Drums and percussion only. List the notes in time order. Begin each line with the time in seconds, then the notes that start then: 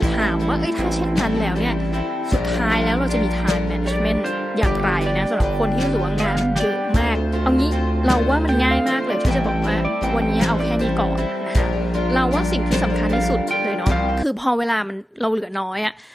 0.02 kick, closed hi-hat
0.40 closed hi-hat
0.78 closed hi-hat
1.17 snare, closed hi-hat
1.56 closed hi-hat
1.94 closed hi-hat
2.32 kick, closed hi-hat
2.71 closed hi-hat
3.10 closed hi-hat
3.47 snare, closed hi-hat
3.86 closed hi-hat
4.25 closed hi-hat
4.63 kick, closed hi-hat
5.01 closed hi-hat
5.40 kick, closed hi-hat
5.80 snare
6.18 snare
6.37 snare
6.56 snare
6.94 kick, closed hi-hat
7.32 closed hi-hat
7.71 closed hi-hat
8.09 snare, closed hi-hat
8.47 closed hi-hat
8.86 closed hi-hat
9.25 kick, closed hi-hat
9.64 closed hi-hat
10.02 closed hi-hat
10.41 snare, closed hi-hat
10.79 closed hi-hat
11.17 closed hi-hat
11.54 kick, closed hi-hat
11.94 closed hi-hat
12.32 closed hi-hat
12.71 snare, closed hi-hat
13.09 closed hi-hat
13.47 closed hi-hat
13.86 kick, closed hi-hat